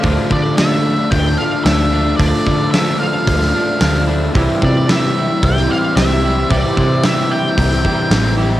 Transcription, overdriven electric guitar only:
\new Staff \with { instrumentName = "Overdriven electric guitar" } { \time 4/4 \key d \minor \tempo 4 = 111 <d a d' f'>8 <a d' f'>8 <d a d' f'>4 <d a d' f'>8 <a d' f'>8 <d a d' f'>8 <a d' f'>8 | <d a d' f'>8 <a d' f'>8 <d a d' f'>4 <d a d' f'>8 <a d' f'>8 <d a d' f'>8 <a d' f'>8 | <c e g c' e'>8 <g c' e'>8 <e g c' e'>4 <c e g c' e'>8 <g c' e'>8 <e g c' e'>8 <g c' e'>8 | <c e g c' e'>8 <g c' e'>8 <e g c' e'>4 <c e g c' e'>8 <g c' e'>8 <e g c' e'>8 <g c' e'>8 | }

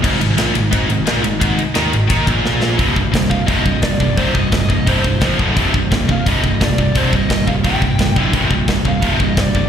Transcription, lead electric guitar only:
\new Staff \with { instrumentName = "Lead electric guitar" } { \time 4/4 \key c \minor \tempo 4 = 173 r1 | r1 | r4. f''8 ees''4 d''4 | c''8 ees''4 ees''8 c''4. r8 |
r4. f''8 ees''4 d''4 | c''8 ees''4 f''8 g''4. r8 | r4. f''8 ees''4 d''4 | }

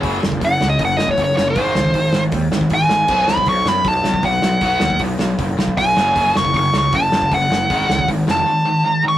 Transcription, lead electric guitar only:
\new Staff \with { instrumentName = "Lead electric guitar" } { \time 4/4 \key gis \dorian \tempo 4 = 156 r4 \tuplet 3/2 { fis''4 dis''8 fis''8 dis''8 cis''8 cis''8 cis''8 bis'8~ } | bis'4. r4. gis''4~ | gis''8 b''8 cis'''8 b''8 a''4 fis''4~ | fis''4 r2 gis''4~ |
gis''8 cis'''8 cis'''8 cis'''8 a''4 fis''4~ | fis''4 r8 a''2 cis'''8 | }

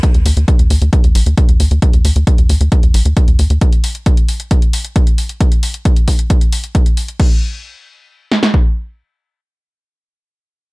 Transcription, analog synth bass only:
\new Staff \with { instrumentName = "Analog synth bass" } { \clef bass \time 4/4 \key ees \lydian \tempo 4 = 134 r16 ees,16 ees,16 ees,16 r16 ees,16 ees,16 ees,16 r16 ees,16 bes,,16 ees,16 r16 ees,16 ees,16 ees,16 | r16 ees,16 ees,16 ees,16 r16 ees,16 ees,16 ees,16 r16 ees,16 bes,,16 ees,16 r16 ees,16 ees,16 ees,16 | r1 | r1 |
r1 | r1 | }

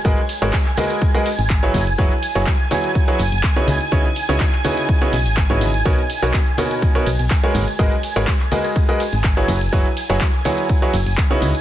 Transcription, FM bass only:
\new Staff \with { instrumentName = "FM bass" } { \clef bass \time 4/4 \key fis \mixolydian \tempo 4 = 124 gis,,16 r8 gis,,16 r4. r16 gis,,8. fis,,8 | fis,,16 r8 fis,,16 r4. fis,,16 fis,,16 r8 cis,16 r16 | cis,16 r8 cis,16 r4. b,,16 gis,,8 gis,,8. | b,,16 r8 b,,16 r4. b,,16 b,,16 r8 gis,,16 r16 |
gis,,16 r8 gis,,16 r4. r16 gis,,8. fis,,8 | fis,,16 r8 fis,,16 r4. fis,,16 fis,,16 r8 cis,16 r16 | }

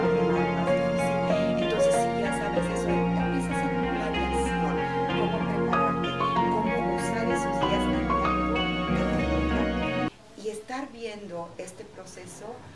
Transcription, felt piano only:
\new Staff \with { instrumentName = "Felt piano" } { \time 4/4 \key ges \lydian \tempo 4 = 95 bes'4 des''4 ees''8. des''16 f''4 | c''2. r4 | r4 ees'''8. des'''16 bes''2 | b''8. des'''16 dis'''2~ dis'''8 r8 | }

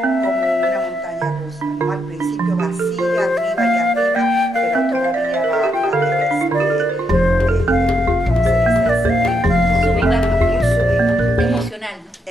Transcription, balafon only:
<<
  \new Staff \with { instrumentName = "Balafon" } { \time 12/8 \key f \major \tempo 4. = 102 bes'8 d''8 e''4. r4. d'8 f'4 d'8~ | d'8 g'8 a'4 g'4. r8 bes'8 d''4 bes'8~ | bes'8 g''16 f''16 e''16 d''8 bes'16 a'16 g'16 f'16 g'16 a'16 bes'16 c''16 d''16 d'16 e'16 f'16 g'16 a'16 bes'16 c''16 f'16~ | f'16 r8. a'8 a'4. r8 c''4 bes'8 c''4~ |
c''8 r8 a'8 a'4. r8 c''4 bes'8 c''4 | }
  \new Staff \with { instrumentName = "Balafon" } { \time 12/8 \key f \major c'4 r8 c''4 r8 d4 r8 d4 r8 | f4 r8 f'4 r8 bes4 r8 bes4 r8 | c'4 r8 c''4 r8 d4 r8 d4 r8 | f4 r8 c'4 f'8 r4 bes4 bes4 |
f4 r8 c'4 f'8 r4 bes4 bes4 | }
>>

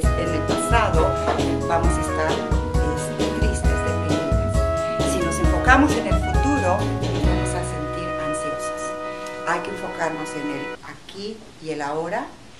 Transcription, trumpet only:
\new Staff \with { instrumentName = "Trumpet" } { \time 4/4 \key b \major \tempo 4 = 134 dis''4 e''4 e''4 r8 cis''8 | dis''8 cis''8 dis''8 b'2 r8 | dis''4 e''4 e''4. cis''8~ | cis''8 dis''16 cis''16 dis''8 e''16 fis''16 gis''4. r8 |
dis''1~ | dis''1 | }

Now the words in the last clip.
en el pasado, vamos a estar este, tristes, deprimidas. Si nos enfocamos en el futuro, nos vamos a sentir ansiosas. Hay que enfocarnos en el aquí y el ahora